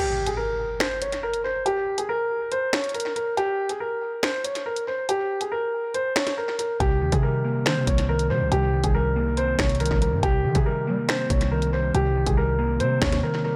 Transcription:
Already playing: G4, impact
0.26 G#4, closed hi-hat
0.37 A#4
0.80 C5, finger snap, snare, closed hi-hat
1.02 C#5, closed hi-hat
1.12 closed hi-hat
1.23 A#4
1.34 closed hi-hat
1.44 C5
1.66 G4, closed hi-hat
1.98 G#4, closed hi-hat
2.09 A#4
2.52 C5, closed hi-hat
2.73 C#5, finger snap, snare, closed hi-hat
2.84 closed hi-hat
2.89 closed hi-hat
2.94 A#4, closed hi-hat
3.00 closed hi-hat
3.16 A#4, closed hi-hat
3.37 G4, closed hi-hat
3.69 G#4, closed hi-hat
3.80 A#4
4.23 C5, finger snap, snare, closed hi-hat
4.44 C#5, closed hi-hat
4.55 closed hi-hat
4.66 A#4
4.76 closed hi-hat
4.87 C5
5.09 G4, closed hi-hat
5.41 G#4, closed hi-hat
5.52 A#4
5.94 C5, closed hi-hat
6.16 C#5, finger snap, snare, closed hi-hat
6.27 snare, closed hi-hat
6.37 A#4
6.59 A#4, closed hi-hat
6.80 C2 C3 G4, kick, closed hi-hat
7.01 D#2 D#3
7.12 C3 G#4, kick, closed hi-hat
7.23 G3 A#4
7.44 A#3
7.66 D#3 C4 C5, finger snap, snare, closed hi-hat
7.77 C3
7.87 C2 C3 C#5, kick, closed hi-hat
7.98 closed hi-hat
8.09 D#3 A#4
8.19 closed hi-hat
8.30 C3 G3 C5
8.41 C2
8.52 C2 C3 G4, closed hi-hat
8.73 D#3
8.84 C2 G#4, kick, closed hi-hat
8.95 G3 A#4
9.16 A#3
9.37 C4 C5, closed hi-hat
9.59 C2 C3 C#5, finger snap, kick, snare, closed hi-hat
9.69 closed hi-hat
9.75 closed hi-hat
9.80 D#3 A#4, closed hi-hat
9.86 closed hi-hat
9.91 C2, kick
10.01 G3 A#4, closed hi-hat
10.12 G2
10.23 C2 C3 G4, kick, closed hi-hat
10.44 D#3
10.55 C3 G#4, kick, closed hi-hat
10.66 G3 A#4
10.87 G3 A#3
11.09 C4 C5, finger snap, snare, closed hi-hat
11.30 C2 C3 C#5, kick, closed hi-hat
11.41 closed hi-hat
11.51 D#3 A#4
11.62 closed hi-hat
11.73 G3 C5
11.94 C2 C3 G4, closed hi-hat
12.16 D#3
12.26 C2 G#4, kick, closed hi-hat
12.37 G3 A#4
12.59 A#3
12.80 C3 C4 C5, closed hi-hat
13.02 D#2 C3 C#5, finger snap, kick, snare, closed hi-hat
13.12 snare, closed hi-hat
13.23 D#3 A#4
13.44 G3 A#4

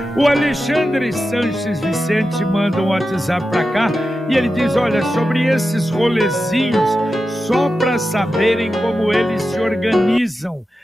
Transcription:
Already playing: G#2 A#2 C4 E4 A#4
0.20 C3
0.34 C#3 G#3 B3 G#4
0.60 B3
0.75 G#3 F#4
1.13 G#2 E4
1.42 D#4
1.54 G#3
1.83 E4
1.93 E3 B3
2.21 B3
2.33 B3
2.73 A2 C#4
3.00 G4
3.14 G2
3.40 A2
3.53 B2 D#3 A#3 F#4
3.80 A#3
3.89 D#4
3.94 D#3 E4
4.33 F#2 D#4
4.59 C#4
4.74 C#3
4.91 C#4
4.99 D#3 D4
5.14 E3 G#3
5.52 G#3
5.92 B2 G#3
6.20 B4
6.33 F#3
6.60 G#3
6.72 A2 A3 C#4 E4 A4
6.99 C#4
7.12 A3 G#4
7.52 E3 F#4
7.80 B4
7.92 A2
8.18 G#2
8.33 F#2 F#3 G#3 E4 A#4
8.60 G#3
8.73 F#3 G#4
9.13 C#3 F#4
9.40 G#4
9.52 F#3
9.92 B2 D#3 A#3 C#4 F#4

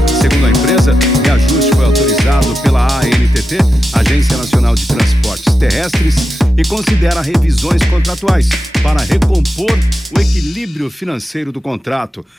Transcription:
Already playing: B3 F#4
0.08 open hi-hat, shaker
0.14 C#5
0.20 kick, closed hi-hat, tambourine, shaker
0.31 kick, clap, closed hi-hat, tambourine, shaker
0.44 tambourine
0.55 open hi-hat, high conga, shaker
0.67 closed hi-hat, tambourine, shaker
0.78 C#4, kick, closed hi-hat, tambourine, shaker
0.92 tambourine
1.01 clap, open hi-hat, shaker
1.11 G#4 D#5, closed hi-hat, high conga
1.15 tambourine, shaker
1.25 kick, clap, closed hi-hat, tambourine, shaker
1.39 tambourine
1.48 open hi-hat, shaker
1.61 closed hi-hat, tambourine, shaker
1.72 kick, closed hi-hat, tambourine, shaker
1.85 tambourine, high conga
1.95 open hi-hat, shaker
2.02 A#5
2.08 closed hi-hat, tambourine, shaker
2.19 kick, clap, closed hi-hat, shaker
2.32 closed hi-hat, tambourine
2.41 open hi-hat, high conga, shaker
2.55 closed hi-hat, tambourine, shaker
2.66 kick, closed hi-hat, tambourine
2.79 tambourine
2.89 open hi-hat
3.02 closed hi-hat, tambourine, high conga
3.13 kick, clap, closed hi-hat
3.25 tambourine
3.36 open hi-hat
3.49 closed hi-hat, tambourine
3.59 kick, closed hi-hat, tambourine
3.72 tambourine, high conga
3.83 open hi-hat
3.96 kick, closed hi-hat, tambourine
4.06 kick, clap, closed hi-hat, tambourine
4.19 tambourine
4.30 open hi-hat, high conga
4.43 closed hi-hat, tambourine
4.53 kick, closed hi-hat, tambourine
4.66 tambourine
4.77 open hi-hat
4.89 closed hi-hat, tambourine, high conga
5.00 kick, clap, closed hi-hat
5.13 tambourine
5.24 open hi-hat
5.36 closed hi-hat, tambourine
5.47 kick, closed hi-hat, tambourine
5.60 tambourine, high conga
5.70 open hi-hat
5.83 closed hi-hat, tambourine
5.94 kick, clap, closed hi-hat
6.07 tambourine
6.17 open hi-hat, high conga
6.30 closed hi-hat, tambourine
6.41 kick, closed hi-hat
6.64 open hi-hat
6.77 closed hi-hat
6.88 kick, clap, closed hi-hat
7.11 open hi-hat
7.24 closed hi-hat
7.34 kick, closed hi-hat
7.58 open hi-hat
7.71 kick, closed hi-hat
7.81 kick, clap, closed hi-hat
8.05 open hi-hat
8.18 closed hi-hat
8.28 kick, closed hi-hat
8.41 closed hi-hat
8.52 clap, open hi-hat
8.65 closed hi-hat
8.75 kick, clap, closed hi-hat
8.88 closed hi-hat
8.99 open hi-hat
9.11 kick, closed hi-hat
9.22 kick, closed hi-hat
9.35 closed hi-hat
9.45 open hi-hat
9.58 closed hi-hat
9.69 kick, clap, closed hi-hat
9.82 closed hi-hat
9.92 open hi-hat
10.05 closed hi-hat
10.16 kick, crash

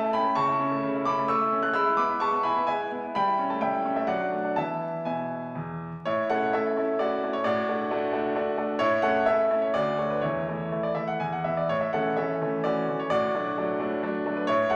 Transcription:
Already playing: A3 E5 A5
0.02 E4
0.13 C#4 G5 B5
0.25 A3
0.35 C#3 A5 C#6
0.48 E4
0.60 C#4
0.71 A3
0.83 C#3
0.95 E4
1.05 C#4 B5 D6
1.18 A3
1.28 A3 C#6 E6
1.41 E4
1.53 C#4
1.63 A3 F#6
1.74 G#3 B5 E6
1.86 E4
1.97 B3 B5 D6
2.09 E4
2.20 G#3 A5 C#6
2.32 B3
2.43 E4 G#5 B5
2.56 B3
2.67 G#3 E5 G#5
2.80 E4
2.92 B3
3.04 E4
3.15 G3 G5 B5
3.27 E4
3.39 C#4
3.50 A3 A5
3.61 G3 E5 G5
3.74 E4
3.85 C#4
3.96 A3 E5
4.07 F#3 D5 F#5
4.20 D4
4.32 A3
4.44 D4
4.56 E3 B3 E4 E5 A5
5.05 B2 E5 G#5
5.55 E2
6.05 A2 E4 C#5
6.30 A3 C#4 E4 A4 F#5
6.53 A3 C#4 E4 A4 E5
6.77 A3 C#4 E4
6.99 A3 C#4 E4 F#4 D5
7.24 A3 C#4 E4
7.33 C#5
7.44 A2 F#4 D5
7.69 A3 D4 F#4
7.91 A3 D4 F#4
8.13 A3 D4 F#4
8.36 A3 D4 F#4
8.57 A3 D4 F#4
8.79 A2 E4 C#5
9.02 A3 C#4 E4 A4 F#5
9.26 A3 C#4 E4 A4 E5
9.51 A3 C#4 E4
9.62 C#5
9.74 D2 F#4 D5
9.97 A3 D4 F#4 C#5
10.10 B4
10.21 E2 E4 C#5
10.48 E3 A3 E4
10.72 E3 A3 E4
10.83 D5
10.95 E3 A3 E4 E5
11.08 F#5
11.20 E2 G#5
11.33 F#5
11.44 E3 B3 E4 E5
11.57 D5
11.69 A2 C#5
11.81 E5
11.93 E3 A3 C#4 A4 F#5
12.17 E3 A3 C#4 A4 E5
12.41 E3 A3 C#4
12.64 E3 A3 C#4 F#4 D5
12.88 E3 A3 C#4
13.00 C#5
13.10 A2 F#4 D5
13.34 F#3 A3 D4
13.58 F#3 A3 D4
13.79 F#3 A3 D4
14.03 F#3 A3 D4
14.26 F#3 A3 D4
14.37 B4
14.47 A2 E4 C#5
14.70 A3 E4 A4 F#5

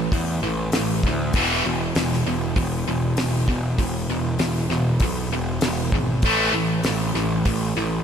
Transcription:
Already playing: E3
0.12 E2 A2 E3, kick, open hi-hat
0.42 A1 A2 E3
0.72 A1 A2 E3, snare, open hi-hat
1.03 D2 A2 E3, kick
1.33 E1 E2 B2 E3, kick, open hi-hat
1.65 E1 E2 B2
1.95 E1 E2 B2, snare, open hi-hat
2.13 snare
2.26 E1 E2 B2
2.56 E1 E2 B2, kick, open hi-hat
2.87 E1 E2 B2
3.17 E1 E2 B2, snare, open hi-hat
3.48 E1 E2 B2, kick
3.78 E1 E2 B2, kick, open hi-hat
4.09 E1 E2 B2
4.38 E1 E2 B2, snare, open hi-hat
4.69 E1 E2 B2, snare
5.00 B1 E2 B2, kick, open hi-hat
5.31 E1 E2 B2
5.61 E1 E2 B2, snare, open hi-hat
5.92 G#1 E2 B2, kick
6.22 A1 A2 E3 A3, kick, open hi-hat
6.53 A1 A2 E3
6.83 A1 A2 E3, snare, open hi-hat
7.14 A1 A2 E3, snare
7.45 A1 A2 E3, kick, open hi-hat
7.76 A1 A2 E3

